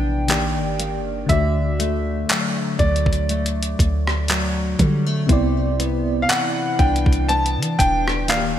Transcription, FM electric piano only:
0.00 0.24 C3 medium
0.00 0.25 B3 medium
0.00 0.26 E4 medium
0.00 0.30 D5 medium
0.28 1.29 D#3 medium
0.28 1.29 A#3 medium
0.28 1.30 G4 medium
0.28 1.30 D5 medium
1.26 5.24 D3 medium
1.26 5.25 A3 medium
1.26 5.26 F#4 medium
1.32 5.27 D5 medium
5.27 8.24 C3 medium
5.27 8.25 B3 medium
5.27 8.26 E4 medium
5.33 8.27 D5 medium
8.28 8.58 D#3 medium
8.28 8.58 A#3 medium
8.28 8.37 F4 soft
8.28 8.58 D5 medium
8.37 8.58 G4 medium

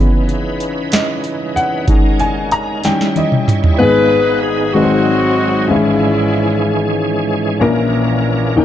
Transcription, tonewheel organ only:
0.00 1.86 E3 medium
0.00 2.81 C#4 medium
0.00 1.86 D#4 medium
0.00 1.86 B4 medium
1.87 2.83 G#3 medium
1.87 3.77 D#4 medium
1.87 2.83 A#4 medium
2.84 3.79 G3 medium
2.84 3.78 E4 medium
2.84 3.79 C#5 medium
3.78 4.73 G#3 medium
3.78 4.74 B3 medium
3.78 5.68 D#4 medium
3.78 4.74 B4 medium
4.74 5.69 F#3 medium
4.74 5.69 C4 medium
4.74 7.58 G#4 medium
5.70 7.59 G#2 medium
5.70 8.54 E3 medium
5.70 7.59 G#3 medium
5.70 8.64 C#4 medium
7.61 8.64 A#3 medium
7.61 8.56 A#4 medium
8.57 8.64 D#3 medium
8.57 8.64 G5 medium

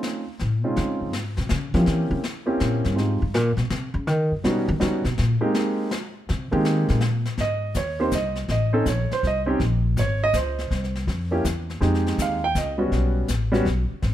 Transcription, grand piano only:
0.00 0.22 A3 soft
0.00 0.22 C4 soft
0.00 0.22 C#4 soft
0.00 0.22 D#4 soft
0.00 0.23 F4 medium
0.64 1.11 G#3 soft
0.64 1.11 C4 soft
0.64 1.11 C#4 soft
0.64 1.11 D#4 soft
0.64 1.11 F4 medium
1.74 2.21 A#3 medium
1.74 2.21 C4 soft
1.74 2.21 C#4 medium
1.74 2.21 E4 medium
1.74 2.21 G4 medium
2.46 2.94 A#3 medium
2.46 2.94 C4 medium
2.46 2.94 C#4 medium
2.46 2.94 E4 medium
2.46 2.94 G4 medium
2.96 3.18 G#3 soft
2.96 3.18 C4 soft
2.96 3.18 D#4 soft
2.96 3.19 F4 soft
2.96 3.18 G4 soft
4.44 4.66 G3 medium
4.44 4.66 B3 medium
4.44 4.66 C#4 medium
4.44 4.66 D#4 medium
4.44 4.66 F#4 medium
4.80 5.02 G3 medium
4.80 5.02 B3 soft
4.80 5.02 C#4 soft
4.80 5.02 D#4 medium
4.80 5.02 F#4 medium
5.41 5.88 G#3 medium
5.41 5.88 A#3 medium
5.41 5.88 C4 medium
5.41 5.89 D#4 medium
5.41 5.88 G4 medium
6.51 6.99 G#3 medium
6.51 6.99 A#3 medium
6.51 6.99 C4 medium
6.51 6.99 D#4 medium
6.51 6.99 G4 medium
7.41 7.74 D#5 medium
7.77 8.00 C#5 medium
7.99 8.11 A#3 medium
7.99 8.11 C4 medium
7.99 8.11 D#4 medium
7.99 8.11 G4 medium
7.99 8.13 C5 medium
8.15 8.37 D#5 medium
8.51 8.85 D#5 medium
8.73 8.85 C4 medium
8.73 8.85 C#4 medium
8.73 8.85 D#4 medium
8.73 8.85 A4 medium
8.88 9.11 C#5 medium
9.13 9.24 C5 medium
9.27 9.40 D#5 medium
9.46 9.58 C4 medium
9.46 9.58 C#4 medium
9.46 9.58 D#4 medium
9.46 9.59 G4 medium
9.99 10.22 C#5 medium
10.24 10.35 D#5 loud
10.35 10.92 C5 medium
11.31 11.43 A#3 medium
11.31 11.43 C#4 medium
11.31 11.43 E4 medium
11.31 11.43 G4 medium
11.80 12.37 G#3 medium
11.80 12.38 C4 medium
11.80 12.38 D#4 medium
11.80 12.38 G4 medium
12.22 12.44 F5 medium
12.44 12.56 G5 loud
12.58 13.14 D#5 medium
12.78 13.26 G3 medium
12.78 13.26 B3 medium
12.78 13.26 C#4 medium
12.78 13.26 F#4 medium
13.52 13.64 G3 medium
13.52 13.64 B3 medium
13.52 13.64 C#4 medium
13.52 13.65 F#4 medium

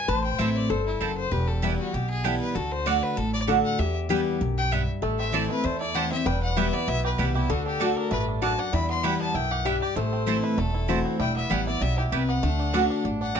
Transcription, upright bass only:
0.08 0.30 A1 loud
0.39 0.65 A1 medium
0.70 0.96 G1 medium
1.01 1.27 F#1 medium
1.32 1.76 E1 medium
1.94 2.37 B1 medium
2.55 2.99 D2 loud
3.17 3.61 A1 medium
3.79 4.23 E2 medium
4.41 4.85 B1 loud
5.03 5.46 A1 medium
5.64 6.08 E2 medium
6.26 6.70 E1 medium
6.88 7.14 B1 medium
7.19 7.45 C2 medium
7.49 7.93 D2 medium
8.11 8.55 A1 loud
8.73 9.17 E2 medium
9.35 9.78 B1 medium
9.96 10.40 A1 loud
10.58 11.02 E1 medium
11.20 11.42 E1 loud
11.51 11.77 A1 medium
11.81 12.08 B1 medium
12.12 12.38 C2 medium
12.43 12.87 D2 medium
13.04 13.40 A1 medium

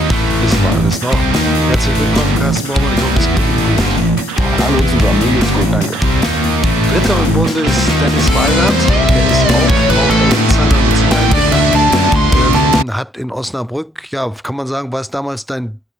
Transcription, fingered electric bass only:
0.10 0.48 A1 medium
0.51 0.70 G1 medium
0.73 0.91 A1 medium
0.93 muted fingered electric bass stroke soft
1.12 1.31 C2 medium
1.33 1.71 D#2 medium
1.74 2.12 A1 medium
2.14 2.33 G1 medium
2.34 2.54 A1 medium
2.56 muted fingered electric bass stroke soft
2.76 3.14 C2 medium
3.16 3.35 E2 medium
3.36 3.74 A1 medium
3.77 3.96 G1 medium
3.97 4.16 A1 medium
4.18 muted fingered electric bass stroke soft
4.38 4.76 C2 medium
4.79 4.98 E2 medium
4.99 5.38 A1 medium
5.39 5.59 G1 medium
5.60 5.80 A1 medium
5.81 muted fingered electric bass stroke soft
6.02 6.21 C2 medium
6.23 6.61 D#2 medium
6.64 7.02 A1 medium
7.06 7.24 G1 medium
7.26 7.44 A1 medium
7.46 muted fingered electric bass stroke soft
7.67 7.85 C2 medium
7.87 8.25 D#2 medium
8.27 8.46 C2 medium
8.48 8.66 C2 medium
8.69 8.87 E2 loud
8.88 9.07 C2 medium
9.09 9.27 C2 medium
9.29 9.48 C2 medium
9.49 9.69 C2 medium
9.69 9.88 A1 loud
9.90 10.08 A1 loud
10.09 10.28 A1 loud
10.30 10.49 A2 medium
10.51 10.69 A1 loud
10.70 10.89 A1 medium
10.90 11.09 A1 loud
11.10 11.30 A1 medium
11.31 11.50 D2 loud
11.53 11.71 D2 loud
11.73 11.91 D2 medium
11.92 12.11 F#2 medium
12.12 12.31 D2 loud
12.32 12.51 D2 medium
12.54 12.72 D2 loud
12.75 12.83 D2 medium

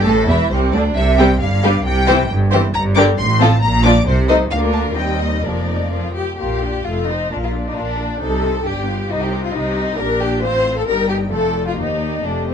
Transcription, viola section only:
0.05 0.13 A3 loud
0.29 0.50 E3 medium
0.51 0.72 C3 medium
0.73 0.81 D3 medium
1.18 1.28 G3 medium
1.18 1.28 C4 medium
1.63 1.73 G3 medium
1.63 1.74 D4 medium
2.10 2.19 E3 medium
2.10 2.19 C4 medium
2.53 2.63 E3 medium
2.53 2.63 C4 medium
2.97 3.07 D3 medium
2.97 3.07 D4 medium
3.41 3.51 F3 medium
3.41 3.51 C4 medium
3.84 3.94 F3 medium
3.84 3.94 D4 medium
4.29 4.39 A3 medium
4.29 4.39 D#4 medium
4.51 4.94 A#3 medium
4.51 4.94 D4 medium
4.96 5.43 G3 medium
4.96 5.43 C4 medium
5.44 5.91 F3 medium
5.44 5.90 A#3 medium
5.92 6.18 F3 medium
5.92 6.19 C4 soft
6.39 6.61 F4 soft
6.39 6.61 A#4 soft
6.64 6.86 D4 soft
6.64 6.86 F4 soft
6.86 7.07 A3 soft
6.86 7.07 A4 soft
7.09 7.31 C4 soft
7.09 7.31 C5 soft
7.32 7.52 F4 soft
7.32 7.52 A#4 soft
7.54 7.76 D4 soft
7.54 7.75 F4 soft
7.76 7.97 F4 soft
7.76 7.99 A#4 soft
7.98 8.20 D4 soft
7.98 8.20 F4 soft
8.20 8.41 D#4 soft
8.20 8.41 G4 soft
8.42 8.65 C4 soft
8.42 8.65 D#4 soft
8.66 8.86 D4 soft
8.66 8.86 G4 soft
8.87 9.10 B3 soft
8.87 9.09 F4 soft
9.10 9.31 D#4 soft
9.10 9.30 G4 soft
9.32 9.54 C4 medium
9.32 9.53 D#4 soft
9.54 9.76 D#4 soft
9.54 9.76 G4 soft
9.77 9.98 C4 soft
9.77 9.99 D#4 soft
9.97 10.39 D4 medium
9.97 10.39 G4 medium
10.42 10.86 C4 medium
10.42 10.87 F4 medium
10.86 11.31 G3 medium
10.86 11.31 D#4 medium
11.31 11.75 A3 medium
11.31 11.75 F4 soft
11.75 12.21 A#3 soft
11.75 12.21 G4 soft
12.22 12.53 A3 soft
12.22 12.53 G4 soft

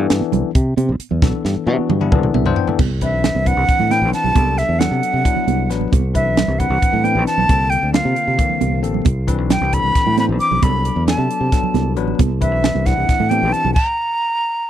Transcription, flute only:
3.03 3.49 E5 medium
3.47 3.93 F#5 loud
3.91 4.13 G5 medium
4.14 4.60 A5 medium
4.58 4.81 E5 medium
4.79 5.69 F#5 medium
6.15 6.60 E5 medium
6.59 7.06 F#5 medium
7.04 7.26 G5 medium
7.27 7.71 A5 loud
7.70 7.93 G5 medium
7.94 8.79 F5 medium
9.51 9.75 G5 medium
9.74 10.18 B5 medium
10.20 10.26 B5 medium
10.40 10.65 D6 medium
10.63 11.07 B5 medium
11.08 11.93 A5 medium
12.41 12.88 E5 medium
12.86 13.31 F#5 medium
13.30 13.54 G5 medium
13.52 13.73 A5 medium
13.74 14.70 A#5 medium

